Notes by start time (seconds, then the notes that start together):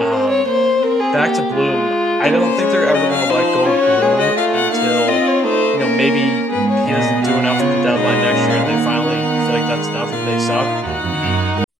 Already playing: C#4 A#4
0.12 C4 C5
0.29 C#5
0.47 A#3 C5
0.82 C4 A#4
1.00 G#4
1.17 A#3 G4
1.52 G#3 F4
2.24 A#3 C#4 A#4
2.41 C5
2.59 G#3 C#5
2.94 F#3 C#4 D#5
3.12 F5
3.30 F3 D#4 C5
3.65 C#4 F4 C#5
3.83 F#4
4.01 G#3 G#4
4.19 F#4 D#5
4.36 A3 F4 F5
4.55 F#5
4.72 A#3 D#4 F5
5.07 C4 F4 D#5
5.27 C#5
5.43 A3 D#4 C5
5.78 A#3 C#4 A#4
6.51 G#2 B3 G#4 B4
6.70 C#5
6.87 A#2 D#5
7.23 B2 F#4 F5
7.42 F#5
7.58 C#3 F4 C#5
7.94 B2 G#3 D#4 D#5
8.30 A#2 C#4
8.50 F5
8.67 D#3 A#3 D#4 F#5
8.86 B3
9.04 C#4
9.22 B3
9.40 A#3
9.76 G#3
10.12 A#2 A#3 F4 F5
10.50 D4
10.68 D#4
10.85 D#2 D#4 F#4 F#5
11.04 F2
11.21 F#2
11.57 G#2 A#4 F#5